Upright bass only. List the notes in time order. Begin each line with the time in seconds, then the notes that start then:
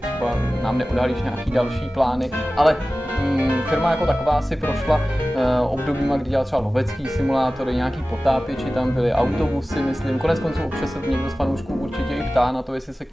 0.03 C#2
0.32 B1
0.61 C2
0.79 muted upright bass stroke
0.89 D#2
1.18 G2
1.47 A#2
1.75 F#2
2.03 D#2
2.31 F2
2.60 E2
2.70 C2
2.79 A1
2.88 D2
3.17 F#2
3.46 G2
3.74 D2
4.02 C2
4.20 muted upright bass stroke
4.30 G1
4.60 F1
4.87 G#1
5.16 C2
5.33 muted upright bass stroke
5.44 A#1
5.72 F2
6.01 D#2
6.28 G2
6.58 G#2
6.86 F2
7.15 G2
7.31 muted upright bass stroke
7.42 C2
7.60 muted upright bass stroke
7.71 C#2
7.99 D#2
8.28 A#1
8.38 F#1
8.47 D#1
8.56 G#1
8.84 C2
9.13 C#2
9.42 D#2
9.70 F2
9.98 G#2
10.27 G2
10.37 F2
10.45 D2
10.55 F2
10.83 F#2
11.11 D#2
11.41 F2
11.69 D#2
11.97 D2
12.24 A#1